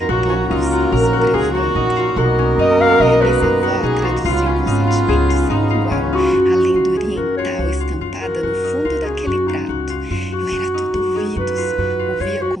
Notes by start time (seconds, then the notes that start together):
Already playing: C#4 D#4 F4 A#4
0.09 A#1 F#3 A#3 F#4 A#4
0.30 C#4
0.51 C#2 D#4 F4
0.72 F#4
0.92 A#1 A#4
1.13 F#4
1.34 C#2 F4 G#4
1.54 F#4
1.75 A#1 D#4
1.96 F4
2.16 B1 A#2 B2 D#4 F#4 A#4
2.39 C#4
2.58 F#2 D#4 D#5
2.80 F#4 F5
3.00 B1 A#4 D#5
3.22 F#4 B4
3.42 F#2 F4
3.63 F#4
3.83 B1 D#4 G#4
4.04 F4 F#4
4.25 C#2 C#3 B3 F4
4.46 C#4
4.66 G#1 D#4 F4
4.87 F4
5.08 C#2 G#4
5.29 F4
5.50 G#1 D#4
5.70 F4
5.91 C#2 C#4
6.13 D#4 F4 F#4
6.33 F#2 F#4
6.55 D#4
6.74 C#2 F4
6.96 C#4 G#4
7.16 F#2 F#4 A#4
7.37 F4 C#5
7.59 C#2 F#4
7.80 F4
8.01 F#2 F4
8.21 F#4 A#4
8.43 F#2 F#4
8.64 D#4
8.85 C#2 F4
9.04 C#4 G#4
9.27 F#2 F#4
9.47 D#4 F4
9.69 C#2 F#4
9.90 F4
10.10 F#2 F4
10.32 F#4
10.52 F#2 F#4
10.74 D#4
10.94 F#2 F#4
11.15 D#4 G#4
11.36 F#2 F#4 B4
11.57 F4
11.78 F#2 F#4
11.99 F4
12.20 F#2 F4 C#5
12.42 F#4